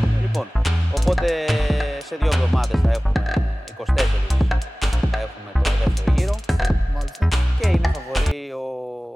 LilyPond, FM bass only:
\new Staff \with { instrumentName = "FM bass" } { \clef bass \time 4/4 \key a \lydian \tempo 4 = 144 a,8. r8 a,,16 e,8 r16 a,,16 r16 g,,16 r8 a,16 g,,16 | r4 r16 a,,16 e,8 r8 e,16 c,16 r16 g,,16 r8 | r4 r16 c,16 g,,8 r16 c,16 r16 bes,,16 r8 g,,16 bes,,16 | r4 r16 c,16 g,,8 r8 c,16 bes,,16 r8 e,16 e,,16~ |
e,,8. r8 e,16 b,,8 r16 e,16 r16 d,16 r8 e,,16 d,16 | }